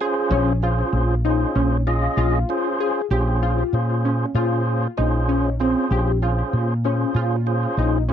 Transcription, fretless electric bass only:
0, 0, Header, 1, 2, 480
1, 0, Start_track
1, 0, Key_signature, -5, "minor"
1, 0, Tempo, 621118
1, 246, Time_signature, 9, 3, 24, 8
1, 6277, End_track
2, 0, Start_track
2, 0, Title_t, "Fretless electric bass"
2, 0, Program_c, 0, 35
2, 236, Note_on_c, 0, 34, 118
2, 630, Note_off_c, 0, 34, 0
2, 715, Note_on_c, 0, 34, 86
2, 1110, Note_off_c, 0, 34, 0
2, 1200, Note_on_c, 0, 34, 86
2, 1593, Note_off_c, 0, 34, 0
2, 1676, Note_on_c, 0, 34, 83
2, 1875, Note_off_c, 0, 34, 0
2, 2399, Note_on_c, 0, 34, 88
2, 2792, Note_off_c, 0, 34, 0
2, 2880, Note_on_c, 0, 46, 81
2, 3273, Note_off_c, 0, 46, 0
2, 3357, Note_on_c, 0, 46, 77
2, 3751, Note_off_c, 0, 46, 0
2, 3851, Note_on_c, 0, 34, 75
2, 4433, Note_off_c, 0, 34, 0
2, 4564, Note_on_c, 0, 34, 93
2, 4954, Note_off_c, 0, 34, 0
2, 5047, Note_on_c, 0, 46, 79
2, 5436, Note_off_c, 0, 46, 0
2, 5521, Note_on_c, 0, 46, 87
2, 5912, Note_off_c, 0, 46, 0
2, 6006, Note_on_c, 0, 34, 77
2, 6277, Note_off_c, 0, 34, 0
2, 6277, End_track
0, 0, End_of_file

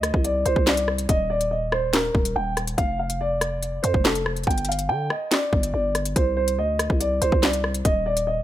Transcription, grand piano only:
0, 0, Header, 1, 2, 480
1, 0, Start_track
1, 0, Tempo, 422535
1, 1238, Time_signature, 4, 2, 24, 8
1, 9580, End_track
2, 0, Start_track
2, 0, Title_t, "Grand piano"
2, 0, Program_c, 0, 0
2, 0, Note_on_c, 0, 75, 85
2, 251, Note_off_c, 0, 75, 0
2, 278, Note_on_c, 0, 74, 84
2, 503, Note_off_c, 0, 74, 0
2, 517, Note_on_c, 0, 72, 89
2, 743, Note_off_c, 0, 72, 0
2, 756, Note_on_c, 0, 74, 82
2, 983, Note_off_c, 0, 74, 0
2, 1241, Note_on_c, 0, 75, 91
2, 1465, Note_off_c, 0, 75, 0
2, 1476, Note_on_c, 0, 74, 90
2, 1703, Note_off_c, 0, 74, 0
2, 1716, Note_on_c, 0, 75, 71
2, 1943, Note_off_c, 0, 75, 0
2, 1953, Note_on_c, 0, 72, 78
2, 2181, Note_off_c, 0, 72, 0
2, 2199, Note_on_c, 0, 70, 84
2, 2650, Note_off_c, 0, 70, 0
2, 2679, Note_on_c, 0, 79, 78
2, 2904, Note_off_c, 0, 79, 0
2, 3155, Note_on_c, 0, 77, 92
2, 3382, Note_off_c, 0, 77, 0
2, 3401, Note_on_c, 0, 77, 75
2, 3625, Note_off_c, 0, 77, 0
2, 3644, Note_on_c, 0, 74, 91
2, 4318, Note_off_c, 0, 74, 0
2, 4346, Note_on_c, 0, 72, 81
2, 4578, Note_off_c, 0, 72, 0
2, 4597, Note_on_c, 0, 69, 80
2, 4823, Note_off_c, 0, 69, 0
2, 5080, Note_on_c, 0, 79, 83
2, 5305, Note_off_c, 0, 79, 0
2, 5324, Note_on_c, 0, 77, 70
2, 5547, Note_off_c, 0, 77, 0
2, 5555, Note_on_c, 0, 79, 91
2, 5782, Note_off_c, 0, 79, 0
2, 5805, Note_on_c, 0, 75, 76
2, 6027, Note_off_c, 0, 75, 0
2, 6045, Note_on_c, 0, 74, 93
2, 6493, Note_off_c, 0, 74, 0
2, 6518, Note_on_c, 0, 74, 81
2, 6744, Note_off_c, 0, 74, 0
2, 7009, Note_on_c, 0, 72, 80
2, 7215, Note_off_c, 0, 72, 0
2, 7232, Note_on_c, 0, 72, 85
2, 7461, Note_off_c, 0, 72, 0
2, 7482, Note_on_c, 0, 75, 84
2, 7931, Note_off_c, 0, 75, 0
2, 7957, Note_on_c, 0, 74, 85
2, 8183, Note_off_c, 0, 74, 0
2, 8197, Note_on_c, 0, 72, 92
2, 8423, Note_off_c, 0, 72, 0
2, 8436, Note_on_c, 0, 74, 83
2, 8663, Note_off_c, 0, 74, 0
2, 8920, Note_on_c, 0, 75, 90
2, 9145, Note_off_c, 0, 75, 0
2, 9156, Note_on_c, 0, 74, 89
2, 9383, Note_off_c, 0, 74, 0
2, 9395, Note_on_c, 0, 75, 74
2, 9580, Note_off_c, 0, 75, 0
2, 9580, End_track
0, 0, End_of_file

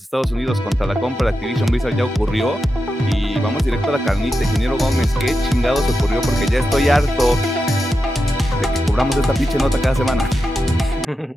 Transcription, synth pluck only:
0, 0, Header, 1, 2, 480
1, 0, Start_track
1, 0, Key_signature, 1, "minor"
1, 0, Tempo, 480000
1, 237, Time_signature, 4, 2, 24, 8
1, 11049, End_track
2, 0, Start_track
2, 0, Title_t, "Synth pluck"
2, 0, Program_c, 0, 84
2, 236, Note_on_c, 0, 64, 76
2, 310, Note_off_c, 0, 64, 0
2, 357, Note_on_c, 0, 64, 72
2, 467, Note_off_c, 0, 64, 0
2, 476, Note_on_c, 0, 62, 75
2, 550, Note_off_c, 0, 62, 0
2, 836, Note_on_c, 0, 71, 77
2, 910, Note_off_c, 0, 71, 0
2, 956, Note_on_c, 0, 64, 99
2, 1001, Note_off_c, 0, 64, 0
2, 1317, Note_on_c, 0, 64, 76
2, 1426, Note_off_c, 0, 64, 0
2, 1436, Note_on_c, 0, 67, 74
2, 1510, Note_off_c, 0, 67, 0
2, 1676, Note_on_c, 0, 64, 78
2, 1750, Note_off_c, 0, 64, 0
2, 1796, Note_on_c, 0, 64, 75
2, 1906, Note_off_c, 0, 64, 0
2, 1915, Note_on_c, 0, 62, 73
2, 1990, Note_off_c, 0, 62, 0
2, 2276, Note_on_c, 0, 71, 76
2, 2350, Note_off_c, 0, 71, 0
2, 2394, Note_on_c, 0, 64, 102
2, 2440, Note_off_c, 0, 64, 0
2, 2756, Note_on_c, 0, 64, 76
2, 2866, Note_off_c, 0, 64, 0
2, 2876, Note_on_c, 0, 67, 74
2, 2950, Note_off_c, 0, 67, 0
2, 3116, Note_on_c, 0, 64, 84
2, 3190, Note_off_c, 0, 64, 0
2, 3238, Note_on_c, 0, 64, 75
2, 3347, Note_off_c, 0, 64, 0
2, 3357, Note_on_c, 0, 62, 73
2, 3431, Note_off_c, 0, 62, 0
2, 3718, Note_on_c, 0, 71, 75
2, 3790, Note_off_c, 0, 71, 0
2, 3836, Note_on_c, 0, 64, 99
2, 3881, Note_off_c, 0, 64, 0
2, 4198, Note_on_c, 0, 64, 78
2, 4307, Note_off_c, 0, 64, 0
2, 4317, Note_on_c, 0, 67, 78
2, 4391, Note_off_c, 0, 67, 0
2, 4556, Note_on_c, 0, 64, 83
2, 4630, Note_off_c, 0, 64, 0
2, 4677, Note_on_c, 0, 64, 76
2, 4787, Note_off_c, 0, 64, 0
2, 4796, Note_on_c, 0, 62, 75
2, 4871, Note_off_c, 0, 62, 0
2, 5158, Note_on_c, 0, 71, 75
2, 5230, Note_off_c, 0, 71, 0
2, 5276, Note_on_c, 0, 64, 103
2, 5321, Note_off_c, 0, 64, 0
2, 5638, Note_on_c, 0, 64, 77
2, 5747, Note_off_c, 0, 64, 0
2, 5757, Note_on_c, 0, 67, 75
2, 5831, Note_off_c, 0, 67, 0
2, 5996, Note_on_c, 0, 64, 78
2, 6070, Note_off_c, 0, 64, 0
2, 6118, Note_on_c, 0, 64, 74
2, 6227, Note_off_c, 0, 64, 0
2, 6236, Note_on_c, 0, 62, 80
2, 6310, Note_off_c, 0, 62, 0
2, 6598, Note_on_c, 0, 71, 75
2, 6671, Note_off_c, 0, 71, 0
2, 6717, Note_on_c, 0, 64, 93
2, 6761, Note_off_c, 0, 64, 0
2, 7078, Note_on_c, 0, 64, 79
2, 7187, Note_off_c, 0, 64, 0
2, 7197, Note_on_c, 0, 67, 73
2, 7271, Note_off_c, 0, 67, 0
2, 7436, Note_on_c, 0, 64, 79
2, 7510, Note_off_c, 0, 64, 0
2, 7557, Note_on_c, 0, 64, 78
2, 7667, Note_off_c, 0, 64, 0
2, 7676, Note_on_c, 0, 62, 76
2, 7750, Note_off_c, 0, 62, 0
2, 7916, Note_on_c, 0, 64, 79
2, 7990, Note_off_c, 0, 64, 0
2, 8037, Note_on_c, 0, 64, 76
2, 8146, Note_off_c, 0, 64, 0
2, 8156, Note_on_c, 0, 62, 79
2, 8230, Note_off_c, 0, 62, 0
2, 8516, Note_on_c, 0, 71, 76
2, 8590, Note_off_c, 0, 71, 0
2, 8636, Note_on_c, 0, 64, 97
2, 8681, Note_off_c, 0, 64, 0
2, 8996, Note_on_c, 0, 64, 78
2, 9106, Note_off_c, 0, 64, 0
2, 9116, Note_on_c, 0, 67, 76
2, 9190, Note_off_c, 0, 67, 0
2, 9356, Note_on_c, 0, 64, 83
2, 9430, Note_off_c, 0, 64, 0
2, 9477, Note_on_c, 0, 64, 77
2, 9587, Note_off_c, 0, 64, 0
2, 9595, Note_on_c, 0, 62, 76
2, 9670, Note_off_c, 0, 62, 0
2, 9957, Note_on_c, 0, 71, 79
2, 10030, Note_off_c, 0, 71, 0
2, 10075, Note_on_c, 0, 64, 101
2, 10120, Note_off_c, 0, 64, 0
2, 10436, Note_on_c, 0, 64, 78
2, 10546, Note_off_c, 0, 64, 0
2, 10556, Note_on_c, 0, 67, 73
2, 10630, Note_off_c, 0, 67, 0
2, 10796, Note_on_c, 0, 64, 83
2, 10870, Note_off_c, 0, 64, 0
2, 10917, Note_on_c, 0, 64, 79
2, 11026, Note_off_c, 0, 64, 0
2, 11049, End_track
0, 0, End_of_file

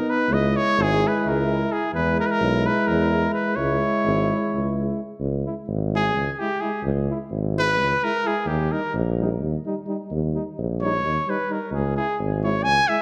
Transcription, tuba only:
0, 0, Header, 1, 2, 480
1, 0, Start_track
1, 0, Tempo, 467654
1, 306, Time_signature, 7, 3, 24, 8
1, 7265, Tempo, 462963
1, 13422, End_track
2, 0, Start_track
2, 0, Title_t, "Tuba"
2, 0, Program_c, 0, 58
2, 296, Note_on_c, 0, 37, 93
2, 570, Note_off_c, 0, 37, 0
2, 801, Note_on_c, 0, 32, 114
2, 1073, Note_off_c, 0, 32, 0
2, 1282, Note_on_c, 0, 37, 90
2, 1669, Note_off_c, 0, 37, 0
2, 1977, Note_on_c, 0, 40, 92
2, 2252, Note_off_c, 0, 40, 0
2, 2469, Note_on_c, 0, 35, 107
2, 2744, Note_off_c, 0, 35, 0
2, 2957, Note_on_c, 0, 40, 90
2, 3345, Note_off_c, 0, 40, 0
2, 3665, Note_on_c, 0, 37, 94
2, 3938, Note_off_c, 0, 37, 0
2, 4164, Note_on_c, 0, 32, 100
2, 4435, Note_off_c, 0, 32, 0
2, 4653, Note_on_c, 0, 37, 71
2, 5036, Note_off_c, 0, 37, 0
2, 5334, Note_on_c, 0, 37, 81
2, 5609, Note_off_c, 0, 37, 0
2, 5826, Note_on_c, 0, 32, 92
2, 6308, Note_on_c, 0, 37, 80
2, 6323, Note_off_c, 0, 32, 0
2, 6451, Note_off_c, 0, 37, 0
2, 7014, Note_on_c, 0, 37, 99
2, 7287, Note_off_c, 0, 37, 0
2, 7501, Note_on_c, 0, 32, 94
2, 8011, Note_on_c, 0, 37, 85
2, 8027, Note_off_c, 0, 32, 0
2, 8149, Note_off_c, 0, 37, 0
2, 8698, Note_on_c, 0, 39, 94
2, 8974, Note_off_c, 0, 39, 0
2, 9197, Note_on_c, 0, 34, 112
2, 9693, Note_on_c, 0, 39, 96
2, 9708, Note_off_c, 0, 34, 0
2, 9831, Note_off_c, 0, 39, 0
2, 10407, Note_on_c, 0, 39, 86
2, 10674, Note_off_c, 0, 39, 0
2, 10899, Note_on_c, 0, 34, 84
2, 11377, Note_on_c, 0, 39, 77
2, 11393, Note_off_c, 0, 34, 0
2, 11514, Note_off_c, 0, 39, 0
2, 12075, Note_on_c, 0, 37, 95
2, 12344, Note_off_c, 0, 37, 0
2, 12565, Note_on_c, 0, 32, 98
2, 13061, Note_on_c, 0, 37, 87
2, 13077, Note_off_c, 0, 32, 0
2, 13195, Note_off_c, 0, 37, 0
2, 13422, End_track
0, 0, End_of_file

